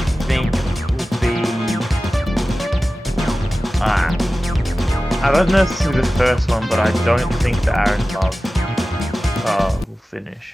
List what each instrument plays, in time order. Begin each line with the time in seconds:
Already playing: detuned saw bass D#1
0.07 kick, closed hi-hat
0.20 snare, muted conga
0.30 acid bass F3, kick, closed hi-hat
0.43 detuned saw bass F1, acid bass A#2, high conga, low conga
0.53 acid bass F2, snare, closed hi-hat
0.66 acid bass F2, snare
0.76 acid bass D#2, closed hi-hat
0.89 kick
0.99 acid bass F3, closed hi-hat
1.12 acid bass A#2, snare, muted conga
1.22 acid bass F3, horn section D#4 F4 G#4, kick, closed hi-hat
1.35 acid bass F3
1.44 snare, closed hi-hat
1.58 horn section D#4 F4 G#4
1.68 acid bass F3, closed hi-hat, high conga
1.80 acid bass A#2, snare
1.91 acid bass F2, horn section D#4 F4 G#4, kick, closed hi-hat
2.04 acid bass F2, snare, muted conga
2.13 acid bass D#2, digital synth lead D5, kick, closed hi-hat
2.26 detuned saw bass F1, digital synth lead D5, high conga, low conga
2.37 acid bass F3, snare, closed hi-hat
2.49 acid bass A#2, snare, muted conga
2.60 acid bass F3, digital synth lead D5, closed hi-hat
2.72 acid bass F3, kick
2.82 kick, closed hi-hat
3.05 detuned saw bass D#1, acid bass C3, closed hi-hat
3.18 detuned saw bass D#1, acid bass D#3, horn section D#4 F4 G#4, snare, high conga
3.28 acid bass F2, snare, closed hi-hat
3.41 acid bass G2
3.51 acid bass F2, closed hi-hat
3.64 snare
3.74 detuned saw bass F1, acid bass F3, kick, closed hi-hat
3.86 acid bass A#2, snare, muted conga
3.97 acid bass F3, kick, closed hi-hat
4.09 acid bass F3, high conga, low conga
4.20 snare, closed hi-hat
4.32 snare
4.43 acid bass F3, closed hi-hat
4.55 acid bass A#2, kick
4.65 acid bass F2, closed hi-hat
4.78 acid bass F2, snare, muted conga
4.88 detuned saw bass D#1, acid bass D#2, horn section D#4 F4 G#4, kick, closed hi-hat
5.11 acid bass F3, snare, closed hi-hat
5.24 acid bass A#2, horn section D#4 F4 G#4
5.34 acid bass F3, closed hi-hat, high conga
5.47 acid bass F3, snare
5.57 horn section D#4 F4 G#4, kick, closed hi-hat
5.70 snare, muted conga
5.80 acid bass F3, digital synth lead D5, kick, closed hi-hat
5.92 detuned saw bass F1, acid bass A#2, digital synth lead D5, high conga, low conga
6.03 acid bass F2, snare, closed hi-hat
6.15 acid bass F2, snare, muted conga
6.26 acid bass D#2, closed hi-hat
6.38 kick
6.48 acid bass F3, kick, closed hi-hat
6.62 acid bass A#2, digital synth lead C5
6.71 detuned saw bass F2, acid bass F3, horn section D#4 F4 G#4, closed hi-hat
6.84 acid bass F3, snare, high conga
6.95 horn section D#4 F4 G#4, snare, closed hi-hat
7.18 detuned saw bass D#1, acid bass F3, closed hi-hat
7.30 acid bass A#2, snare
7.40 acid bass F2, kick, closed hi-hat
7.53 acid bass F2, snare, muted conga
7.63 acid bass D#2, kick, closed hi-hat
7.75 detuned saw bass F1, high conga, low conga
7.86 acid bass F3, snare, closed hi-hat
7.99 acid bass A#2, snare
8.09 acid bass F3, closed hi-hat
8.22 acid bass F3, kick
8.32 closed hi-hat
8.44 snare, muted conga
8.55 acid bass F3, horn section D#4 F4 G#4, kick, closed hi-hat
8.68 acid bass A#2
8.78 acid bass F2, snare, closed hi-hat
8.91 acid bass F2, horn section D#4 F4 G#4
9.00 acid bass D#2, closed hi-hat, high conga
9.14 snare
9.24 acid bass F3, horn section D#4 F4 G#4, kick, closed hi-hat
9.36 acid bass A#2, snare, muted conga
9.46 acid bass F3, digital synth lead D5, closed hi-hat
9.59 detuned saw bass F1, acid bass F3, digital synth lead D5, snare, high conga, low conga
9.69 kick, closed hi-hat